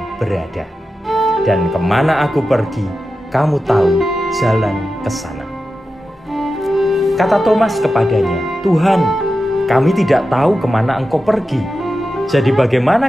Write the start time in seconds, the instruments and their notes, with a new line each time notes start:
Already playing: horsehead fiddle F4
1.06 horsehead fiddle A4
1.36 horsehead fiddle G4
2.00 horsehead fiddle F4
2.33 horsehead fiddle D4
2.65 horsehead fiddle C4
3.66 horsehead fiddle G4
4.01 horsehead fiddle F4
4.67 horsehead fiddle D4
4.99 horsehead fiddle C4
5.33 horsehead fiddle C4
6.27 horsehead fiddle D4
6.59 horsehead fiddle G4
7.25 horsehead fiddle A4
7.58 horsehead fiddle G4
8.24 horsehead fiddle F4
8.89 horsehead fiddle A4
9.20 horsehead fiddle G4
9.86 horsehead fiddle F4
10.20 horsehead fiddle C4
11.43 xiao F4
11.48 horsehead fiddle D4, xiao D4
11.80 xiao F4, horsehead fiddle F4
12.13 xiao G4, horsehead fiddle G4
12.45 xiao A4, horsehead fiddle A4